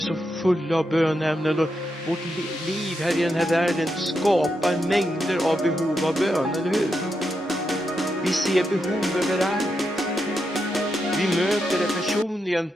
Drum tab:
HH |----------------|----------------|x-x-x-x-x-x-x-x-|x-x-x-x-x-x-x-x-|
SD |----------------|----------------|o--o--o-o--o----|o--o--o-o-----o-|

HH |x-x-x-x-x-x-x-x-|x-x-x-x-x-x-x-x-|x-x-x-x-x-x-x-o-|x-x-x-x-x-x-x-o-|
SD |o-----o-o--o--o-|o--o--o-o-----o-|o-o-o-o-o-o-o-o-|o-o-o-o-o-o-o-o-|